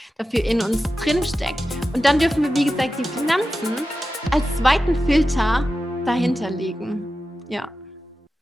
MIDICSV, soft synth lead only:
0, 0, Header, 1, 2, 480
1, 0, Start_track
1, 0, Tempo, 487805
1, 356, Time_signature, 4, 2, 24, 8
1, 8137, End_track
2, 0, Start_track
2, 0, Title_t, "Soft synth lead"
2, 0, Program_c, 0, 80
2, 356, Note_on_c, 0, 65, 96
2, 480, Note_off_c, 0, 65, 0
2, 836, Note_on_c, 0, 65, 95
2, 1077, Note_off_c, 0, 65, 0
2, 1680, Note_on_c, 0, 65, 95
2, 1859, Note_off_c, 0, 65, 0
2, 2036, Note_on_c, 0, 65, 89
2, 2160, Note_off_c, 0, 65, 0
2, 2275, Note_on_c, 0, 65, 89
2, 2458, Note_off_c, 0, 65, 0
2, 2639, Note_on_c, 0, 66, 91
2, 2819, Note_off_c, 0, 66, 0
2, 2995, Note_on_c, 0, 65, 94
2, 3237, Note_off_c, 0, 65, 0
2, 3476, Note_on_c, 0, 68, 87
2, 3600, Note_off_c, 0, 68, 0
2, 3716, Note_on_c, 0, 65, 97
2, 3957, Note_off_c, 0, 65, 0
2, 4197, Note_on_c, 0, 65, 101
2, 7258, Note_off_c, 0, 65, 0
2, 8137, End_track
0, 0, End_of_file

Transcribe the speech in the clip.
dafür in uns drinsteckt. Und dann dürfen wir, wie gesagt, die Finanzen als zweiten Filter dahinter legen. Ja.